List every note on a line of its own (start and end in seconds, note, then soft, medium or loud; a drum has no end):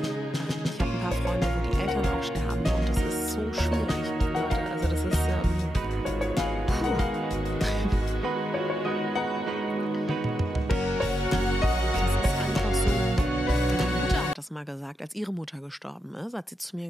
0.00 0.45 C#3 soft
0.00 0.79 C#3 medium
0.00 0.45 G#3 soft
0.00 0.79 G#3 medium
0.00 0.46 D#4 soft
0.00 0.79 D#4 medium
0.00 0.46 G#4 medium
0.00 0.80 G#4 medium
0.00 0.45 D#5 medium
0.00 snare medium
0.34 snare medium
0.49 snare medium
0.65 snare medium
0.79 1.06 A#1 medium
0.79 1.11 A#2 medium
0.79 2.95 C#3 medium
0.79 1.69 A#3 soft
0.79 1.11 A#3 medium
0.79 2.95 A#3 medium
0.79 1.69 C#4 soft
0.79 1.12 C#4 medium
0.79 1.11 F4 medium
0.79 2.95 F4 medium
0.79 1.11 F4 medium
0.79 1.09 C#5 medium
0.79 kick loud
0.79 crash medium
1.10 1.36 A#1 medium
1.10 1.41 C#4 soft
1.10 1.42 F4 soft
1.10 1.25 F4 medium
1.10 1.42 C#5 medium
1.10 1.23 C#5 medium
1.10 closed hi-hat medium
1.25 1.41 F4 medium
1.25 1.42 C#5 medium
1.25 closed hi-hat soft
1.41 1.67 A#1 medium
1.41 1.73 A#3 medium
1.41 1.73 C#4 medium
1.41 1.72 F4 medium
1.41 1.86 A#4 medium
1.41 1.71 C#5 medium
1.41 1.90 F5 medium
1.41 snare medium
1.41 closed hi-hat medium
1.72 2.11 C#2 medium
1.72 2.04 C#4 soft
1.72 2.04 F4 soft
1.72 2.04 C#5 medium
1.72 kick medium
1.72 closed hi-hat medium
1.88 2.03 A#4 medium
1.88 2.04 F#5 medium
1.88 closed hi-hat soft
2.03 2.66 A#2 medium
2.03 2.65 A#3 medium
2.03 2.65 C#4 medium
2.03 2.66 F4 medium
2.03 2.63 A#4 medium
2.03 2.67 C#5 medium
2.03 2.68 F5 medium
2.03 kick medium
2.03 closed hi-hat medium
2.35 2.60 A#1 medium
2.35 closed hi-hat medium
2.50 closed hi-hat soft
2.65 2.91 A#1 medium
2.65 3.10 F#3 medium
2.65 2.96 A#3 medium
2.65 2.97 C#4 medium
2.65 2.96 F4 medium
2.65 2.96 C#5 medium
2.65 3.09 D#5 medium
2.65 snare loud
2.65 closed hi-hat medium
2.81 snare soft
2.96 3.48 D#2 medium
2.96 10.67 D#3 medium
2.96 3.88 D#3 medium
2.96 5.73 F#3 medium
2.96 5.40 A#3 medium
2.96 5.73 A#3 medium
2.96 5.40 D#4 soft
2.96 3.60 D#4 medium
2.96 3.59 F#4 medium
2.96 3.89 F#4 medium
2.96 5.73 F#4 medium
2.96 3.57 A#4 medium
2.96 kick medium
2.96 open hi-hat medium
3.12 closed hi-hat medium
3.28 closed hi-hat medium
3.58 3.84 D#2 loud
3.58 3.89 D#4 soft
3.58 3.64 F4 medium
3.58 3.90 F#4 soft
3.58 3.89 A#4 medium
3.58 3.63 C#5 medium
3.58 closed hi-hat medium
3.73 3.80 F4 medium
3.73 3.78 C#5 medium
3.73 closed hi-hat soft
3.88 4.15 D#2 loud
3.88 4.20 D#3 medium
3.88 4.21 D#4 medium
3.88 4.33 F#4 medium
3.88 4.20 F#4 medium
3.88 4.18 A#4 medium
3.88 4.37 D#5 medium
3.88 snare medium
3.88 closed hi-hat medium
4.05 closed hi-hat soft
4.20 4.59 D#2 medium
4.20 4.50 D#4 soft
4.20 4.50 F#4 medium
4.20 4.51 A#4 medium
4.20 kick medium
4.20 closed hi-hat medium
4.35 4.51 A#4 medium
4.35 4.50 F#5 medium
4.35 closed hi-hat soft
4.50 5.12 D#3 medium
4.50 5.14 D#4 medium
4.50 5.14 F#4 medium
4.50 5.14 A#4 medium
4.50 5.10 A#4 medium
4.50 5.15 F5 medium
4.50 kick medium
4.50 closed hi-hat medium
4.66 closed hi-hat soft
4.82 5.08 D#2 medium
4.82 closed hi-hat medium
4.97 closed hi-hat soft
5.11 5.39 D#2 medium
5.11 5.74 D#3 medium
5.11 5.75 D#4 medium
5.11 5.57 F#4 medium
5.11 5.76 F#4 medium
5.11 5.55 D#5 medium
5.11 snare loud
5.11 closed hi-hat medium
5.16 5.76 A#4 medium
5.28 snare soft
5.28 closed hi-hat soft
5.44 5.70 D#2 medium
5.44 kick medium
5.44 open hi-hat medium
5.59 closed hi-hat medium
5.75 6.01 G#1 loud
5.75 6.36 G#3 medium
5.75 10.67 G#3 medium
5.75 10.67 B3 medium
5.75 6.37 D#4 medium
5.75 10.67 F#4 medium
5.75 6.38 F#4 medium
5.75 6.38 B4 loud
5.75 kick loud
5.75 closed hi-hat medium
5.91 closed hi-hat soft
6.05 6.32 G#1 medium
6.05 6.21 F4 medium
6.05 6.19 C#5 medium
6.05 closed hi-hat medium
6.21 6.27 F4 medium
6.21 6.26 C#5 medium
6.21 closed hi-hat soft
6.37 6.63 G#1 medium
6.37 6.68 G#3 medium
6.37 6.69 D#4 medium
6.37 6.68 F#4 medium
6.37 6.81 G#4 medium
6.37 6.67 B4 medium
6.37 6.85 F5 medium
6.37 snare loud
6.37 clap medium
6.37 closed hi-hat medium
6.67 7.06 B1 medium
6.67 7.09 G#3 medium
6.67 7.09 B3 soft
6.67 6.98 D#4 soft
6.67 7.09 F#4 medium
6.67 6.99 F#4 medium
6.67 6.99 B4 medium
6.67 kick loud
6.67 closed hi-hat medium
6.84 6.99 A#4 medium
6.84 7.00 F#5 medium
6.84 closed hi-hat soft
6.99 7.59 G#3 medium
6.99 7.60 D#4 medium
6.99 7.62 F#4 medium
6.99 7.57 G#4 medium
6.99 7.62 B4 medium
6.99 7.63 F5 medium
6.99 kick medium
6.99 closed hi-hat medium
7.14 closed hi-hat soft
7.30 7.56 G#1 medium
7.30 closed hi-hat medium
7.45 closed hi-hat soft
7.60 7.87 G#1 loud
7.60 8.22 G#3 medium
7.60 8.22 D#4 medium
7.60 8.05 F#4 medium
7.60 8.23 F#4 medium
7.60 8.23 B4 medium
7.60 8.04 D#5 medium
7.60 snare loud
7.60 clap medium
7.60 closed hi-hat medium
7.77 closed hi-hat soft
7.92 8.18 G#1 medium
7.92 kick medium
7.92 open hi-hat medium
8.07 closed hi-hat medium
8.23 8.54 G#3 medium
8.23 9.12 G#3 medium
8.23 9.12 B3 medium
8.23 8.54 D#4 medium
8.23 8.54 F#4 medium
8.23 8.84 F#4 medium
8.23 8.52 B4 loud
8.54 8.85 D#4 soft
8.54 8.69 F4 medium
8.54 8.86 F#4 medium
8.54 8.85 B4 medium
8.54 8.68 C#5 medium
8.70 8.84 F4 medium
8.70 8.84 C#5 medium
8.85 9.16 G#3 medium
8.85 9.17 D#4 medium
8.85 9.14 F#4 medium
8.85 9.16 F#4 medium
8.85 9.14 B4 medium
8.85 9.17 D#5 medium
9.15 9.44 G#3 soft
9.15 9.44 B3 soft
9.15 9.46 D#4 medium
9.15 9.44 F#4 medium
9.15 9.46 F#4 medium
9.15 9.47 B4 medium
9.15 10.05 F#5 loud
9.15 10.05 A#5 medium
9.46 10.07 G#3 medium
9.46 10.07 D#4 medium
9.46 10.09 F#4 medium
9.46 10.09 B4 medium
10.08 10.70 G#3 medium
10.08 10.71 D#4 medium
10.08 10.71 F#4 medium
10.08 10.71 B4 medium
10.08 high tom medium
10.24 mid tom medium
10.39 mid tom medium
10.55 floor tom medium
10.69 10.96 F#1 loud
10.69 13.16 C#3 medium
10.69 11.01 F#3 medium
10.69 11.93 F#3 medium
10.69 13.16 F#3 medium
10.69 11.02 A#3 medium
10.69 13.16 A#3 medium
10.69 11.93 A#3 medium
10.69 11.00 C#4 medium
10.69 11.02 C#4 medium
10.69 12.52 F#4 medium
10.69 13.16 F#4 medium
10.69 11.01 F#4 medium
10.69 11.02 A#4 medium
10.69 10.99 A#4 medium
10.69 12.53 F#5 medium
10.69 kick loud
10.69 crash loud
11.00 11.27 F#1 medium
11.00 11.32 C#4 medium
11.00 11.32 F#4 medium
11.00 11.60 F#4 medium
11.00 11.32 A#4 medium
11.00 11.65 C#5 loud
11.00 hi-hat pedal medium
11.00 open hi-hat medium
11.31 11.58 F#1 loud
11.31 11.63 F#3 medium
11.31 11.63 A#3 medium
11.31 11.64 C#4 medium
11.31 11.63 F#4 medium
11.31 11.62 A#4 medium
11.31 snare loud
11.31 clap medium
11.31 hi-hat pedal medium
11.31 open hi-hat medium
11.62 11.89 A#1 medium
11.62 11.93 C#4 soft
11.62 12.21 F#4 medium
11.62 11.94 F#4 medium
11.62 11.94 A#4 medium
11.62 12.21 D#5 loud
11.62 kick loud
11.62 hi-hat pedal medium
11.62 open hi-hat medium
11.93 12.20 F#1 medium
11.93 12.22 F#3 soft
11.93 12.25 A#3 medium
11.93 12.22 A#3 soft
11.93 12.25 C#4 medium
11.93 12.23 C#4 medium
11.93 12.25 F#4 medium
11.93 12.23 A#4 medium
11.93 hi-hat pedal medium
11.93 open hi-hat medium
12.24 12.50 F#1 loud
12.24 12.55 C#4 soft
12.24 12.32 F#4 medium
12.24 12.56 F#4 medium
12.24 12.56 A#4 medium
12.24 12.31 C#5 medium
12.24 kick medium
12.24 hi-hat pedal medium
12.24 open hi-hat medium
12.55 12.82 F#1 loud
12.55 13.17 F#3 medium
12.55 13.18 A#3 loud
12.55 13.18 C#4 loud
12.55 13.17 F#4 medium
12.55 13.00 F#4 medium
12.55 13.18 F#4 loud
12.55 13.18 A#4 loud
12.55 12.99 C#5 medium
12.55 13.17 F5 medium
12.55 snare loud
12.55 clap medium
12.55 hi-hat pedal medium
12.55 open hi-hat medium
12.87 13.12 A#1 medium
12.87 kick medium
12.87 hi-hat pedal medium
12.87 open hi-hat medium
13.17 13.43 B1 loud
13.17 13.49 B2 medium
13.17 14.06 D3 medium
13.17 14.33 D3 medium
13.17 13.49 F#3 medium
13.17 14.07 B3 medium
13.17 13.49 B3 medium
13.17 14.33 B3 medium
13.17 13.49 D4 medium
13.17 14.33 F#4 medium
13.17 13.48 F#4 medium
13.17 14.33 C#5 medium
13.17 14.07 C#5 medium
13.17 13.47 C#5 medium
13.17 14.33 F#5 medium
13.17 kick loud
13.17 hi-hat pedal medium
13.17 open hi-hat medium
13.47 13.74 B1 loud
13.47 14.33 D4 medium
13.47 13.80 D4 medium
13.47 13.80 F#4 medium
13.47 14.33 B4 loud
13.47 13.80 C#5 medium
13.47 hi-hat pedal medium
13.47 open hi-hat medium
13.51 13.79 B3 soft
13.80 14.05 B1 loud
13.80 14.11 B2 medium
13.80 14.11 F#3 medium
13.80 14.11 B3 medium
13.80 14.11 D4 medium
13.80 14.10 F#4 medium
13.80 14.09 C#5 medium
13.80 snare loud
13.80 clap medium
13.80 hi-hat pedal medium
13.80 open hi-hat medium
14.10 14.33 D2 medium
14.10 14.33 B3 medium
14.10 14.33 D4 medium
14.10 14.33 F#4 medium
14.10 14.33 C#5 medium
14.10 kick loud
14.10 hi-hat pedal medium
14.10 open hi-hat medium